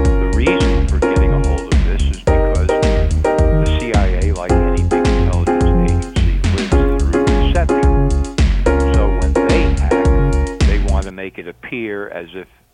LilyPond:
<<
  \new Staff \with { instrumentName = "Grand piano" } { \time 4/4 \key bes \dorian \tempo 4 = 108 <des' f' bes'>8 r16 <des' f' bes'>8 r8 <des' f' bes'>4 r4 r16 | <ees' g' bes'>8 r16 <ees' g' bes'>8 r8 <ees' g' bes'>4 r4 r16 | <c' f' aes'>8 r16 <c' f' aes'>8 r8 <c' f' aes'>4 r4 r16 | <des' f' aes'>8 r16 <des' f' aes'>8 r8 <des' f' aes'>4 r8. <des' f' bes'>8~ |
<des' f' bes'>8 r16 <des' f' bes'>8 r8 <des' f' bes'>4 r4 r16 | }
  \new Staff \with { instrumentName = "Analog synth bass" } { \clef bass \time 4/4 \key bes \dorian r8 des,16 r8 des,16 des,16 r16 des,16 des16 des,16 r16 des,16 r16 des,16 r16 | ees,16 r16 ees,16 r8 ees,16 ees,16 r16 ees,16 ees16 ees,16 r16 ees,16 r16 ees,16 r16 | f,16 r16 f,16 r8 f,16 f,16 r16 f,16 f16 f,16 r16 f,16 r16 f,16 r16 | des,16 r16 des,16 r8 des,16 des,16 r16 des,16 des16 des,16 r16 des,16 r16 des,8~ |
des,16 r16 des,16 r8 des,16 des,16 r16 des,16 des16 des,16 r16 des,16 r16 des,16 r16 | }
  \new DrumStaff \with { instrumentName = "Drums" } \drummode { \time 4/4 <hh bd>8 hh16 hh16 <hh bd sn>8 hh16 hh16 <hh bd>8 hh16 hh16 <hh bd sn>8 hh16 hh16 | <hh bd>8 hh16 hh16 <hh bd sn>8 hh16 hh16 <hh bd>8 hh16 hh16 <hh bd sn>8 hh16 hh16 | <hh bd>8 hh16 hh16 <hh bd sn>8 hh16 hh16 <hh bd>8 hh16 hh16 <hh bd sn>8 <hh sn>16 <hh sn>16 | <hh bd>8 hh16 hh16 <hh bd sn>8 hh16 hh16 <hh bd>8 hh16 hh16 <hh bd sn>8 hh16 hh16 |
<hh bd>8 hh16 hh16 <hh bd sn>8 hh16 hh16 <hh bd>8 hh16 hh16 <hh bd sn>8 hh16 hh16 | }
>>